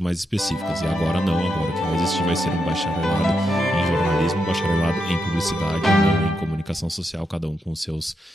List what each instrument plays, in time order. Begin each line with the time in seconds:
0.37 cello G2, viola D4, violin B4 G5
0.49 viola B3, violin B5
0.61 viola D4, violin E5 G5
0.72 viola B3, violin B5
0.82 viola D4, violin D5 G5
0.94 viola B3, violin B5
1.04 viola D4, violin G5
1.16 viola B3, violin C5 B5
1.27 viola D4, violin B4 G5
1.38 viola B3, violin B5
1.49 viola D4, violin G5
1.60 viola B3, violin B4 B5
1.71 cello F#2, viola C4, violin A4 A5
1.82 viola D4, violin F#5
1.93 viola C4, violin A5
2.04 viola D4, violin F#5
2.15 viola C4, violin A5
2.27 viola D4, violin F#5
2.37 viola C4, violin A5
2.47 viola D4, violin F#5
2.59 viola C4, violin A5
2.69 viola D4, violin F#5
2.80 viola C4, violin A5
2.91 viola D4, violin F#5
3.01 cello G2, viola B3, violin B4 G5
3.13 viola D4, violin B5
3.23 viola B3, violin E5 G5
3.34 viola D4
3.38 violin B5
3.45 cello C3, viola C4, violin D5 A5
3.57 viola E4, violin C6
3.68 viola C4, violin A5
3.80 viola E4, violin C5 C6
3.91 cello D3, viola A4, violin B4 A5
4.02 viola F#4, violin F#5
4.14 viola A4, violin A5
4.25 viola F#4, violin A4 F#5
4.38 cello G2, violin A4 B5, viola B4
4.49 viola G4, violin D6
4.62 viola B4, violin B5
4.74 viola G4, violin D6
4.85 violin G4 B5, viola B4
4.97 viola G4, violin D6
5.10 viola B4, violin B5
5.22 viola G4, violin D6
5.33 viola B4, violin B5
5.45 viola G4, violin D6
5.57 viola B4, violin B5
5.70 viola G4, violin D6
5.81 cello G2, viola G4, violin G4 G5